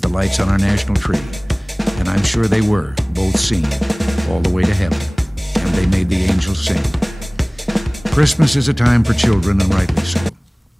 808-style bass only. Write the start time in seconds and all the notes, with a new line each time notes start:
0.04 C2
0.95 G1
2.24 C2
2.98 C2
4.00 C2
4.08 D2
5.18 G1
5.37 G1
5.74 A#1
5.93 D2
6.85 D1
8.12 D2
8.86 D2
9.89 D2
9.97 F2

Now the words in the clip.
the lights on our national tree, and I'm sure they were both seen all the way to heaven, and they made the angels sing. Christmas is a time for children, and rightly so.